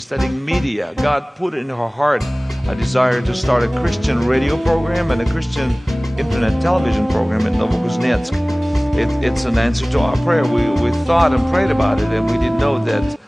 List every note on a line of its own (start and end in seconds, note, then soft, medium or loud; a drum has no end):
0.17 0.30 C2 medium
0.17 0.29 G3 medium
0.17 0.30 B3 medium
0.17 0.26 C4 medium
0.17 0.30 C4 medium
0.17 kick medium
0.17 snare medium
0.51 0.64 C2 medium
0.51 0.62 G3 medium
0.51 0.62 B3 medium
0.51 0.58 C4 medium
0.51 0.62 C4 medium
0.51 kick medium
0.51 snare medium
0.97 1.09 C2 medium
0.97 1.08 G3 medium
0.97 1.08 B3 medium
0.97 1.05 C4 medium
0.97 1.08 C4 medium
0.97 kick medium
0.97 snare medium
2.20 2.72 C2 loud
2.20 2.79 C3 medium
2.20 kick medium
2.20 cross-stick medium
2.20 crash medium
2.49 cross-stick medium
2.49 ride medium
2.64 3.07 G3 medium
2.64 3.07 B3 medium
2.64 3.07 E4 medium
2.64 kick medium
2.64 ride soft
2.82 3.40 G2 medium
2.82 3.34 C3 medium
2.82 kick medium
2.82 cross-stick medium
2.82 ride soft
3.11 3.38 G3 soft
3.11 3.38 B3 medium
3.11 3.38 E4 medium
3.11 cross-stick medium
3.11 ride medium
3.24 3.44 F#3 medium
3.24 kick medium
3.24 ride soft
3.42 3.82 C2 loud
3.42 4.01 C3 medium
3.42 3.61 G3 medium
3.42 3.84 G3 medium
3.42 3.84 B3 medium
3.42 3.85 E4 medium
3.42 kick medium
3.42 cross-stick medium
3.42 ride soft
3.59 3.72 A3 medium
3.59 cross-stick medium
3.71 3.86 B3 loud
3.71 ride soft
3.84 3.99 G2 medium
3.84 4.29 G3 medium
3.84 4.05 G#3 medium
3.84 4.29 B3 medium
3.84 4.29 E4 medium
3.84 kick medium
3.84 cross-stick medium
3.84 ride medium
4.04 4.56 D2 medium
4.04 4.62 G2 medium
4.04 4.22 A3 medium
4.04 kick medium
4.04 ride medium
4.20 4.34 B3 medium
4.20 cross-stick medium
4.33 4.60 G3 medium
4.33 4.60 B3 medium
4.33 4.49 C4 medium
4.33 4.60 E4 medium
4.33 ride soft
4.47 5.40 E4 medium
4.47 kick medium
4.47 cross-stick medium
4.47 ride soft
4.65 5.17 G1 loud
4.65 5.23 G3 medium
4.65 4.94 A#3 medium
4.65 4.94 F4 medium
4.65 4.94 A4 medium
4.65 kick medium
4.65 cross-stick medium
4.65 ride soft
4.94 cross-stick medium
4.94 ride medium
5.08 5.51 A#3 medium
5.08 5.51 A4 medium
5.08 kick medium
5.08 ride soft
5.26 5.78 B1 medium
5.26 5.84 D3 medium
5.26 kick medium
5.26 cross-stick medium
5.26 ride medium
5.55 5.74 A#3 medium
5.55 5.74 F4 medium
5.55 5.74 A4 medium
5.55 cross-stick medium
5.55 ride medium
5.70 kick medium
5.70 ride medium
5.87 6.26 C2 loud
5.87 6.46 C3 medium
5.87 6.28 G#3 medium
5.87 6.29 A#3 medium
5.87 6.29 E4 medium
5.87 kick medium
5.87 cross-stick medium
5.87 ride soft
6.04 cross-stick medium
6.16 6.49 A#3 medium
6.16 ride soft
6.28 6.43 G#1 medium
6.28 6.73 G#3 medium
6.28 6.73 A#3 medium
6.28 6.73 E4 medium
6.28 kick medium
6.28 cross-stick medium
6.28 ride soft
6.47 7.00 D#2 medium
6.47 7.06 C3 medium
6.47 7.36 C4 loud
6.47 kick loud
6.47 ride soft
6.65 cross-stick medium
6.77 7.04 G#3 medium
6.77 7.04 A#3 medium
6.77 7.04 E4 medium
6.77 ride soft
6.92 kick medium
6.92 cross-stick medium
6.92 ride soft
7.09 7.61 F2 loud
7.09 7.67 F3 medium
7.09 7.38 B3 medium
7.09 7.38 E4 medium
7.09 7.38 A4 medium
7.09 kick medium
7.09 cross-stick medium
7.09 ride soft
7.37 8.33 B3 medium
7.37 cross-stick medium
7.37 ride soft
7.53 7.80 B3 medium
7.53 7.80 E4 medium
7.53 7.80 A4 medium
7.53 kick medium
7.53 ride soft
7.71 8.29 C3 medium
7.71 8.23 F3 medium
7.71 kick medium
7.71 cross-stick medium
7.71 ride soft
7.88 8.43 B3 medium
7.88 8.43 E4 medium
7.88 8.43 A4 medium
8.00 cross-stick medium
8.00 ride soft
8.14 kick medium
8.14 ride soft
8.31 8.71 F2 loud
8.31 8.90 F3 medium
8.31 9.23 D4 medium
8.31 kick medium
8.31 cross-stick medium
8.31 ride soft
8.48 8.89 B3 medium
8.48 8.89 E4 medium
8.48 8.89 A4 medium
8.48 cross-stick medium
8.62 ride medium
8.72 8.87 C2 medium
8.72 kick medium
8.72 cross-stick medium
8.72 ride soft
8.92 9.45 C2 medium
8.92 9.51 C3 medium
8.92 9.19 B3 medium
8.92 9.19 E4 medium
8.92 9.19 A4 medium
8.92 kick medium
8.92 ride medium
9.09 cross-stick medium
9.22 9.41 B3 medium
9.22 9.53 C4 medium
9.22 9.41 E4 medium
9.22 9.41 A4 medium
9.22 ride soft
9.36 kick medium
9.36 cross-stick medium
9.36 ride soft
9.54 10.06 B1 loud
9.54 10.12 B2 medium
9.54 9.83 F3 medium
9.54 9.83 A3 medium
9.54 9.83 D4 medium
9.54 kick medium
9.54 cross-stick medium
9.54 ride soft
9.83 10.17 C4 medium
9.83 cross-stick medium
9.83 ride medium
9.97 10.24 F3 medium
9.97 10.24 A3 medium
9.97 10.24 D4 medium
9.97 kick medium
9.97 ride soft
10.14 10.67 B2 medium
10.14 10.73 B2 medium
10.14 11.05 D4 loud
10.14 kick medium
10.14 cross-stick medium
10.14 ride soft
10.32 10.57 F3 medium
10.32 10.57 A3 medium
10.32 10.57 D4 medium
10.43 cross-stick medium
10.43 ride medium
10.58 11.15 C4 medium
10.58 11.15 D4 medium
10.58 11.16 G#4 medium
10.58 kick medium
10.58 ride medium
10.76 11.02 E2 loud
10.76 11.34 E3 medium
10.76 kick medium
10.76 cross-stick medium
10.76 ride soft
10.92 cross-stick medium
11.05 11.33 D1 medium
11.05 12.01 C4 loud
11.05 ride medium
11.19 11.46 C4 medium
11.19 11.46 D4 medium
11.19 11.47 G#4 medium
11.19 kick medium
11.19 cross-stick medium
11.19 ride medium
11.37 11.64 E1 medium
11.37 kick medium
11.37 ride medium
11.53 11.78 C4 medium
11.53 11.78 D4 medium
11.53 11.79 G#4 medium
11.53 cross-stick medium
11.66 11.94 G#1 medium
11.66 ride soft
11.80 12.38 G3 medium
11.80 12.38 C4 medium
11.80 12.38 D4 medium
11.80 kick medium
11.80 cross-stick medium
11.80 ride soft
11.98 12.50 A1 loud
11.98 12.56 A2 medium
11.98 12.89 E4 loud
11.98 kick medium
11.98 cross-stick medium
11.98 ride soft
12.27 cross-stick medium
12.27 ride soft
12.41 12.84 G3 medium
12.41 12.84 C4 medium
12.41 12.84 D4 medium
12.41 kick medium
12.41 ride soft
12.59 13.11 A2 medium
12.59 13.16 E3 medium
12.59 kick medium
12.59 cross-stick medium
12.59 ride soft
12.87 13.07 G3 medium
12.87 13.07 C4 medium
12.87 13.16 D4 medium
12.87 13.07 D4 medium
12.87 cross-stick medium
12.87 ride medium
13.02 kick medium
13.02 ride soft